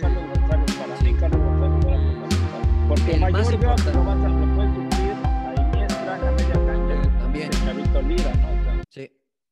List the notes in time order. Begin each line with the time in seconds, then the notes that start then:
Already playing: C#3 C#4 F4 G#4
0.03 kick
0.35 kick
0.52 kick
0.68 snare, clap
1.01 C#2, kick
1.32 D#2 D#3 A#3 D#4 F4 G4, kick
1.82 kick
2.31 F2, snare, clap
2.64 D#2, kick
2.97 snare
3.13 F2, kick
3.62 D#2, kick
3.78 snare, clap
3.93 C2 C3 E3 C4 G4, kick
4.92 A#1 G5, snare, clap
5.24 G5, kick
5.57 F5, kick
5.73 kick, cross-stick
5.90 E5, snare, clap
6.22 C2 C5
6.38 snare
6.54 F1 F3 G#3 F4 G#4 C5, kick
7.04 kick
7.52 G1, snare, clap
7.85 F1, kick
8.18 snare
8.34 G1, kick